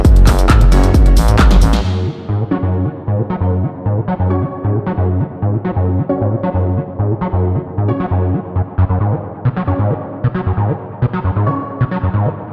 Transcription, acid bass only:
X:1
M:4/4
L:1/16
Q:1/4=134
K:F#m
V:1 name="Acid bass" clef=bass
F,,2 F, z G,, B,, F, F,,2 F, z G,, B,, F, F,, z | F,,2 F, z G,, B,, F, F,,2 F, z G,, B,, F, F,,2 | F, z G,, B,, F, F,,2 F, z G,, B,, F, F,,2 F, z | G,, B,, F, F,,2 F, z G,, B,, F, F,,2 F, z G,, B,, |
F, F,,2 F, z G,, B,, F, F,,2 A, z F,, z F,, F,, | G,, F, z2 B,, F, F,, G,, F, z2 B,, F, F,, G,, F, | z2 B,, F, F,, G,, F, z2 B,, F, F,, G,, F, z2 |]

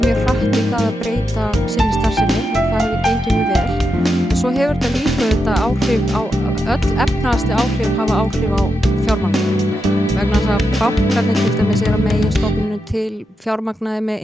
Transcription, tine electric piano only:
X:1
M:7/8
L:1/16
Q:1/4=119
K:F
V:1 name="Tine electric piano"
z [F,B,_E_A]2 [F,B,EB]6 z3 [F,B,EB]2 | z [E,A,DG]2 [A,DEF]6 z3 [A,DEF]2 | z [E,A,DG]2 [F,A,DF]6 z3 [E,A,DE]2 | [E,A,DG]3 z [E,A,DG]3 z [E,A,DG]3 z [E,A,DG]2- |
[E,A,DG] z [E,A,DE]3 z [E,A,DG]3 z [E,A,DA]3 z | [E,A,DG]3 z [E,A,D_G]3 z [E,A,D=G]3 z [E,A,DA]2- | [E,A,DA] z [E,A,DA]3 z [E,A,DG]3 z [E,A,DA]3 z | [E,A,DG]2 z12 |]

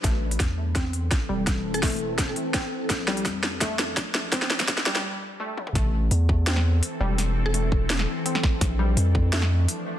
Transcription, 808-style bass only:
X:1
M:4/4
L:1/8
Q:1/4=168
K:Am
V:1 name="808-style bass" clef=bass
A,,,2 E,,4 z E,,,- | E,,,4- E,,, z3 | _B,,,2 F,,4 B,,,2- | _B,,,2 B,,,2 z4 |
A,,,2 E,,4 z E,,,- | E,,,4- E,,, z3 | _B,,,2 F,,4 z2 |]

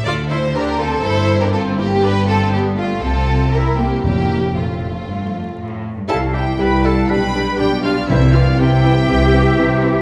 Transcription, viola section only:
X:1
M:4/4
L:1/16
Q:1/4=120
K:F
V:1 name="Viola section"
F2 E2 D2 C2 E3 D C2 B,2 | D2 C2 =B,2 A,2 C4 E2 _B,2 | B,4 A,8- A,2 z2 | [K:C] A2 G2 B2 A2 B4 G2 F2 |
E2 F2 G12 |]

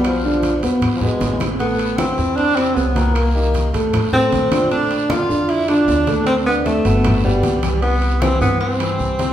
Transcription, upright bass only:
X:1
M:4/4
L:1/8
Q:1/4=154
K:C
V:1 name="Upright bass" clef=bass
B,,,3 E,,2 B,,, A,,,2- | A,,,3 E,,3 C,,2- | C,,3 F,,3 _B,,,2- | _B,,,3 F,,3 D,,2- |
D,,3 G,,,3 C,,2- | C,,3 G,,3 C,,2 |]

